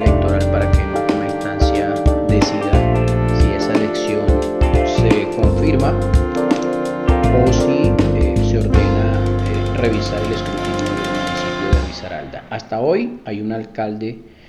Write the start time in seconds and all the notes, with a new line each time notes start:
Already playing: A3 F4
0.06 F1 D#3 G3 D4 D#4 G4 A4 D5, kick, closed hi-hat
0.28 closed hi-hat
0.41 closed hi-hat
0.62 closed hi-hat
0.73 kick, closed hi-hat
0.94 D#4 G4 A4 D5 F5, closed hi-hat
1.09 finger snap, snare
1.29 closed hi-hat
1.41 closed hi-hat
1.60 D#4 G4 A4 D5 F5, kick, closed hi-hat
1.75 closed hi-hat
1.96 closed hi-hat
2.05 D4 D#4 G4 A4 D5, muted fretless electric bass stroke, kick, closed hi-hat
2.29 G1, closed hi-hat
2.41 C4 A4, finger snap, snare
2.61 G4, closed hi-hat
2.72 A#1 F3 A3 D4 F4 G4 A4 C5, kick, closed hi-hat
2.76 snare
2.95 F3 D4, closed hi-hat
3.08 closed hi-hat
3.28 closed hi-hat
3.40 kick, closed hi-hat
3.60 D4 F4 G4 A4 D5, closed hi-hat
3.75 finger snap, snare
3.95 closed hi-hat
4.07 closed hi-hat
4.27 D4 F4 G4 A4 C5, kick, closed hi-hat
4.42 closed hi-hat
4.61 C4 A4, kick, closed hi-hat
4.73 A3 D4 F4 G4 A4 C5, muted fretless electric bass stroke, kick, closed hi-hat
4.95 A#1 F3 D4, closed hi-hat
5.11 finger snap, snare
5.32 closed hi-hat
5.41 G1 D3 F3 C4 F4 A4 A#4 C5, kick, open hi-hat
5.67 closed hi-hat
5.80 closed hi-hat
6.02 closed hi-hat
6.14 kick, closed hi-hat
6.35 C4 F4 A4 A#4 D5, closed hi-hat
6.51 finger snap, snare
6.73 closed hi-hat
6.85 closed hi-hat
7.08 A#3 C4 F4 G4 A4 A#4 C5, kick, closed hi-hat
7.23 A1 A3 F4, closed hi-hat
7.46 A1 F3 D4, closed hi-hat
7.58 C4 F4 A4 A#4 D5, closed hi-hat
7.84 G1, closed hi-hat
7.98 G1, finger snap, snare
8.21 kick, closed hi-hat
8.36 G#1, snare, closed hi-hat
8.61 closed hi-hat
8.70 D3 F3 C4 F4, kick
8.74 G1 A4 A#4, crash
8.79 C5
9.13 crash
9.26 ride
9.39 crash
9.46 ride
9.54 crash
9.66 ride
9.78 crash
9.85 ride
9.93 crash
10.06 ride
10.17 crash
10.24 ride
10.33 crash
10.46 ride
10.57 crash
10.65 ride
10.74 crash
10.86 ride
10.97 crash
11.04 ride
11.14 crash
11.27 ride
11.37 crash
11.73 kick, crash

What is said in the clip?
Electoral para que en última instancia decida si esa elección se confirma o si eh, se ordena revisar el escrutinio del municipio de Risaralda. Hasta hoy hay un alcalde